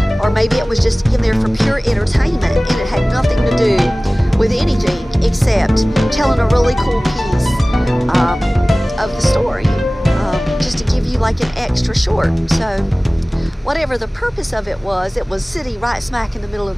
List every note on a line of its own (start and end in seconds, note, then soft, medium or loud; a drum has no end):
0.00 0.18 G1 loud
0.00 0.11 E5 loud
0.10 0.24 D5 medium
0.10 closed hi-hat soft
0.23 0.46 G1 loud
0.23 0.52 A4 medium
0.23 closed hi-hat medium
0.37 closed hi-hat soft
0.51 1.02 A#4 medium
0.51 snare loud
0.51 clap medium
0.51 closed hi-hat medium
0.64 closed hi-hat soft
0.78 1.00 F1 medium
0.78 kick medium
0.78 closed hi-hat medium
0.92 closed hi-hat medium
1.05 1.16 A1 loud
1.05 kick loud
1.05 closed hi-hat medium
1.19 1.30 A1 loud
1.19 closed hi-hat soft
1.33 1.55 A2 loud
1.33 closed hi-hat medium
1.46 closed hi-hat medium
1.60 1.71 A2 loud
1.60 snare loud
1.60 clap loud
1.60 closed hi-hat loud
1.87 1.98 A1 loud
1.87 open hi-hat medium
2.01 2.12 F#1 medium
2.01 closed hi-hat soft
2.15 2.37 E1 loud
2.15 4.04 D3 medium
2.15 2.96 G3 medium
2.15 5.39 A3 medium
2.15 2.96 F#4 medium
2.15 kick loud
2.15 closed hi-hat medium
2.28 closed hi-hat soft
2.41 2.64 E1 loud
2.41 2.56 D5 medium
2.41 closed hi-hat medium
2.56 2.98 B4 medium
2.56 closed hi-hat soft
2.69 snare loud
2.69 clap medium
2.69 closed hi-hat medium
2.96 3.19 B1 loud
2.96 4.04 C#4 medium
2.96 4.04 E4 medium
2.96 3.22 E5 loud
2.96 closed hi-hat medium
3.10 closed hi-hat soft
3.24 3.36 D5 medium
3.24 kick loud
3.24 closed hi-hat medium
3.37 3.48 B1 loud
3.37 3.51 D5 medium
3.37 closed hi-hat soft
3.51 3.73 B2 medium
3.51 3.76 E5 medium
3.51 closed hi-hat medium
3.65 closed hi-hat medium
3.78 3.89 B2 medium
3.78 4.29 G5 loud
3.78 snare loud
3.78 clap loud
3.78 closed hi-hat loud
4.05 4.16 G1 medium
4.05 5.40 C3 medium
4.05 5.40 A#3 medium
4.05 5.40 F4 medium
4.05 open hi-hat medium
4.19 4.30 F1 medium
4.19 kick medium
4.19 closed hi-hat soft
4.33 4.55 G1 loud
4.33 kick loud
4.33 closed hi-hat loud
4.46 closed hi-hat soft
4.59 4.82 G1 loud
4.59 closed hi-hat medium
4.73 closed hi-hat soft
4.87 snare loud
4.87 clap medium
4.87 closed hi-hat medium
5.14 5.37 F1 medium
5.14 kick medium
5.14 closed hi-hat medium
5.28 closed hi-hat medium
5.41 5.53 A1 loud
5.41 6.49 C3 medium
5.41 7.30 G3 medium
5.41 6.49 B3 medium
5.41 6.49 D4 medium
5.41 kick loud
5.41 closed hi-hat medium
5.55 5.67 A1 loud
5.55 closed hi-hat soft
5.69 5.91 A2 loud
5.69 5.94 A4 medium
5.69 kick loud
5.69 closed hi-hat medium
5.82 closed hi-hat medium
5.96 6.08 A2 loud
5.96 6.10 C5 medium
5.96 snare loud
5.96 clap loud
5.96 closed hi-hat medium
6.10 6.24 D5 medium
6.23 6.35 A1 medium
6.23 6.66 E5 loud
6.23 open hi-hat medium
6.37 6.48 F#1 loud
6.37 closed hi-hat soft
6.50 6.73 E1 loud
6.50 8.39 D3 medium
6.50 9.74 A3 medium
6.50 7.31 F#4 medium
6.50 kick loud
6.50 closed hi-hat loud
6.64 6.78 G5 medium
6.64 closed hi-hat soft
6.77 7.00 E1 loud
6.77 7.20 B5 loud
6.77 closed hi-hat medium
6.91 closed hi-hat soft
7.05 snare loud
7.05 clap medium
7.05 closed hi-hat loud
7.19 7.47 A5 loud
7.32 7.55 B1 loud
7.32 8.40 C#4 medium
7.32 8.41 E4 medium
7.32 closed hi-hat medium
7.46 7.60 B5 loud
7.46 closed hi-hat medium
7.60 7.74 D6 loud
7.60 kick loud
7.60 closed hi-hat medium
7.73 7.85 B1 loud
7.73 7.88 F#5 medium
7.73 closed hi-hat soft
7.87 8.09 B2 loud
7.87 7.99 A5 medium
7.87 closed hi-hat medium
8.01 closed hi-hat medium
8.14 8.25 B2 loud
8.14 8.21 F#5 loud
8.14 snare loud
8.14 clap loud
8.14 closed hi-hat loud
8.28 8.42 F#5 medium
8.41 8.53 G1 loud
8.41 10.85 C3 medium
8.41 9.77 A#3 medium
8.41 9.77 F4 medium
8.41 8.70 F5 loud
8.41 open hi-hat medium
8.55 8.66 F1 loud
8.55 kick medium
8.55 closed hi-hat soft
8.69 8.87 G1 loud
8.69 8.83 A3 loud
8.69 8.83 F4 medium
8.69 8.84 C5 loud
8.69 8.83 E5 loud
8.69 kick loud
8.69 snare loud
8.69 crash medium
8.84 9.34 D5 medium
9.23 9.42 G1 medium
9.23 9.38 A3 loud
9.23 9.38 F4 loud
9.23 9.38 C5 loud
9.23 kick loud
9.23 snare loud
9.64 9.83 G1 medium
9.64 9.79 A3 loud
9.64 9.79 F4 loud
9.64 9.79 C5 loud
9.64 kick loud
9.64 snare loud
9.78 10.86 G3 medium
9.78 10.86 B3 medium
9.78 10.86 D4 medium
9.78 10.06 C5 loud
10.05 10.24 A1 loud
10.05 10.19 G3 medium
10.05 10.19 E4 loud
10.05 10.19 C5 medium
10.05 10.34 E5 loud
10.05 kick loud
10.05 snare loud
10.05 crash medium
10.33 10.58 D5 loud
10.33 snare medium
10.46 snare medium
10.60 snare loud
10.74 snare medium
10.87 11.09 E1 loud
10.87 kick loud
10.87 closed hi-hat loud
11.01 closed hi-hat soft
11.14 11.37 E1 loud
11.14 closed hi-hat medium
11.28 closed hi-hat soft
11.42 snare loud
11.42 clap medium
11.42 closed hi-hat medium
11.69 11.91 B1 medium
11.69 closed hi-hat medium
11.83 closed hi-hat soft
11.96 kick loud
11.96 closed hi-hat medium
12.10 12.21 E1 loud
12.10 closed hi-hat soft
12.23 12.46 E2 loud
12.23 closed hi-hat medium
12.37 closed hi-hat medium
12.51 12.62 E2 medium
12.51 snare loud
12.51 clap medium
12.51 closed hi-hat medium
12.78 12.89 G1 medium
12.78 closed hi-hat medium
12.91 13.03 F#1 medium
12.91 kick medium
12.91 closed hi-hat soft
13.05 13.28 E1 loud
13.05 kick loud
13.05 closed hi-hat loud
13.19 closed hi-hat soft
13.32 13.50 E1 medium
13.32 closed hi-hat medium
13.46 closed hi-hat soft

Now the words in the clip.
Or maybe it was just in there for pure entertainment and it had nothing to do with anything except telling a really cool piece um, of the story um, just to give you like an extra short. So, whatever the purpose of it was, it was sitting right smack in the middle of